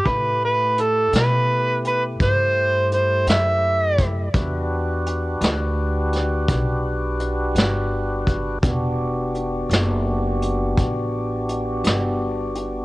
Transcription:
<<
  \new Staff \with { instrumentName = "Harmonica" } { \time 12/8 \key e \minor \tempo 4. = 56 b'8 b'8 a'8 b'4 b'8 c''4 c''8 e''4 r8 | r1. | r1. | }
  \new Staff \with { instrumentName = "Tonewheel organ" } { \time 12/8 \key e \minor <a e' g'>1. | <d' fis' g' b'>1. | <b d' fis' g'>1. | }
  \new Staff \with { instrumentName = "Upright bass" } { \clef bass \time 12/8 \key e \minor a,4. b,4. g,4. fis,4. | e,4. d,4. b,,4. g,,4. | e,,4. fis,,4. a,,4. g,,4. | }
  \new DrumStaff \with { instrumentName = "Drums" } \drummode { \time 12/8 <hh bd>4 hh8 <hh sn>4 hh8 <hh bd>4 hh8 <hh sn>4 <hh bd>8 | <hh bd>4 hh8 <hh sn>4 <hh sn>8 <hh bd>4 hh8 <hh sn>4 <hh bd>8 | <hh bd>4 hh8 <hh sn>4 hh8 <hh bd>4 hh8 <hh sn>4 hh8 | }
>>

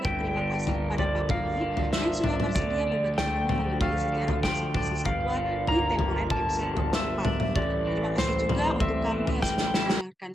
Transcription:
<<
  \new Staff \with { instrumentName = "Electric slide guitar" } { \time 4/4 \key g \dorian \tempo 4 = 96 g''4. d''8 f''4 e''4 | d''4 g''4 f''4 g''4 | f''4 bes''4 a''4 e''4 | d''4 c''4 e''4 g''4 | }
  \new Staff \with { instrumentName = "Analog synth pad" } { \time 4/4 \key g \dorian << { <f' bes'>1 | <d' a'>1 | <f' bes'>1 | <c' a'>1 | } \\ { g1 | f1 | g1~ | g1 | } >> }
  \new Staff \with { instrumentName = "Clean electric guitar" } { \clef bass \time 4/4 \key g \dorian g,8 d8 bes8 f8 bes8 d8 f8 d'8 | d8 d8 a8 f8 a8 d8 f8 d'8 | g,8 d8 bes8 f8 bes8 d8 f8 d'8 | a,8 e8 c'8 g8 c'8 e8 g8 e'8 | }
  \new Staff \with { instrumentName = "Picked electric bass" } { \clef bass \time 4/4 \key g \dorian g,,1 | d,1 | g,,1 | a,,1 | }
  \new DrumStaff \with { instrumentName = "Drums" } \drummode { \time 4/4 <bd tomfh>4 tomfh8 tomfh8 <bd tomfh toml>8. tomfh16 sn8 <tomfh toml>16 toml16 | <bd tomfh>4 <sn tomfh>8 <tomfh toml>8 <bd tomfh>8. tomfh16 <bd sn>8 <bd tomfh toml>8 | <bd tomfh>4 tomfh8 tomfh8 <bd tomfh toml>8. tomfh16 sn8 <tomfh toml>16 toml16 | <bd tomfh>4 <sn tomfh>8 <tomfh toml>8 <bd tomfh>8. tomfh16 <bd sn>16 sn16 sn16 sn16 | }
>>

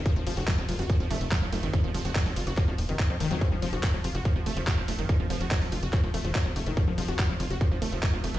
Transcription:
<<
  \new Staff \with { instrumentName = "Synth arpeggio sound" } { \clef bass \time 4/4 \tempo 4 = 143 f16 f16 f16 ges'16 ges16 f16 f'16 ges'16 f16 f16 a16 r16 ges16 f16 a16 ees16 | f16 f16 f16 ges'16 ges16 f16 f'16 ges'16 f16 f16 r16 ees16 ees16 f16 ees16 ges16 | f16 f16 f16 ges'16 ges16 f16 f'16 ges'16 f16 f16 a16 f16 ges16 f16 a16 ees16 | f16 f16 f16 ges'16 ges16 f16 f'16 ges'16 f16 f16 a16 f16 ges16 f16 a16 ees16 |
f16 f16 f16 ges'16 ges16 f16 f'16 ges'16 f16 f16 a16 f16 ges16 f16 a16 ees16 | }
  \new Staff \with { instrumentName = "Analog synth bass" } { \clef bass \time 4/4 r16 f,,16 f,,16 f,,16 r16 f,,16 f,,16 f,,16 r16 f,,16 f,,16 f,,16 r16 f,,16 f,,16 ges,,16 | r16 f,,16 f,,16 f,,16 r16 f,,16 f,,16 f,,16 r16 f,,16 ees,,16 f,,16 r16 f,16 f,,16 f,16 | r16 f,,16 f,,16 f,,16 r16 f,,16 f,,16 f,,16 r16 f,,16 f,,16 f,,16 r16 f,,16 f,,16 ges,,16 | r16 f,,16 f,,16 f,,16 r16 f,,16 f,,16 f,,16 r16 f,,16 f,,16 ees,,16 r16 f,,16 f,,16 f,,16 |
r16 f,,16 f,,16 f,,16 r16 f,,16 f,,16 f,,16 r16 f,,16 f,,16 f,,16 r16 f,,16 f,,16 ges,,16 | }
  \new DrumStaff \with { instrumentName = "Drums" } \drummode { \time 4/4 <hh bd cymr>8 <hho cymr>16 hh16 <hc hh bd cymr>8 <hho cymr>16 hh16 <hh bd cymr>8 <hho cymr>16 hh16 <hc hh bd cymr>8 <hho cymr>16 hh16 | <hh bd cymr>8 <hho cymr>16 hh16 <hc hh bd cymr>16 hho16 <hho cymr>16 hh16 <hc hh bd cymr>8 <hho cymr>16 hh16 <hc hh bd>8 <hho cymr>16 hh16 | <hh bd cymr>8 <hho cymr>16 hh16 <hc hh bd>8 <hho cymr>16 hh16 <hh bd cymr>8 <hho cymr>16 hh16 <hc hh bd cymr>8 <hho cymr>16 hh16 | <hh bd cymr>8 <hho cymr>16 hh16 <hc hh bd cymr>16 hho16 <hho cymr>16 hh16 <hc hh bd cymr>8 <hho cymr>16 hh16 <hc hh bd cymr>8 <hho cymr>16 hh16 |
<hh bd cymr>8 <hho cymr>16 hh16 <hc hh bd cymr>8 <hho cymr>16 hh16 <hh bd cymr>8 <hho cymr>16 hh16 <hc hh bd cymr>8 <hho cymr>16 hh16 | }
>>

